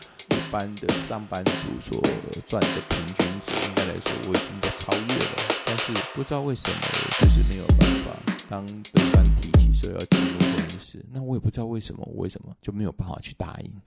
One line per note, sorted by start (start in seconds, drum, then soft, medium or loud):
0.02 closed hi-hat medium
0.19 closed hi-hat medium
0.31 kick medium
0.31 snare medium
0.31 closed hi-hat medium
0.60 closed hi-hat soft
0.77 closed hi-hat medium
0.89 kick medium
0.89 snare medium
0.89 closed hi-hat medium
1.35 closed hi-hat medium
1.46 kick medium
1.46 snare medium
1.46 closed hi-hat medium
1.93 closed hi-hat medium
2.04 kick loud
2.04 snare medium
2.04 closed hi-hat medium
2.33 closed hi-hat medium
2.50 closed hi-hat medium
2.62 kick loud
2.62 snare medium
2.62 closed hi-hat medium
2.91 snare medium
2.91 closed hi-hat soft
3.08 closed hi-hat medium
3.19 kick loud
3.19 snare medium
3.19 closed hi-hat medium
3.48 snare soft
3.51 snare soft
3.53 snare medium
3.56 snare medium
3.62 snare medium
3.62 closed hi-hat medium
3.77 kick medium
3.77 snare medium
3.77 closed hi-hat medium
4.06 snare medium
4.23 closed hi-hat medium
4.35 kick loud
4.35 snare medium
4.35 closed hi-hat medium
4.63 snare medium
4.63 closed hi-hat medium
4.81 closed hi-hat medium
4.92 kick loud
4.92 snare loud
4.92 closed hi-hat medium
5.09 snare medium
5.21 snare medium
5.21 closed hi-hat soft
5.38 snare medium
5.38 closed hi-hat soft
5.40 closed hi-hat soft
5.46 closed hi-hat soft
5.50 kick loud
5.50 snare loud
5.50 closed hi-hat medium
5.67 snare medium
5.78 snare loud
5.96 snare medium
5.96 closed hi-hat medium
6.65 snare medium
6.83 snare medium
6.94 snare medium
7.12 snare medium
7.23 kick loud
7.23 closed hi-hat medium
7.23 crash loud
7.52 closed hi-hat soft
7.52 shaker medium
7.69 kick medium
7.69 closed hi-hat medium
7.81 snare loud
7.81 closed hi-hat medium
8.28 snare soft
8.28 closed hi-hat medium
8.39 closed hi-hat medium
8.68 shaker medium
8.85 closed hi-hat medium
8.97 snare loud
8.97 closed hi-hat medium
9.14 kick loud
9.25 closed hi-hat medium
9.43 closed hi-hat medium
9.54 kick loud
9.54 closed hi-hat medium
9.83 closed hi-hat soft
9.83 shaker medium
10.00 closed hi-hat medium
10.12 snare loud
10.12 closed hi-hat medium
10.41 snare medium
10.58 snare soft
10.58 closed hi-hat medium
10.70 closed hi-hat medium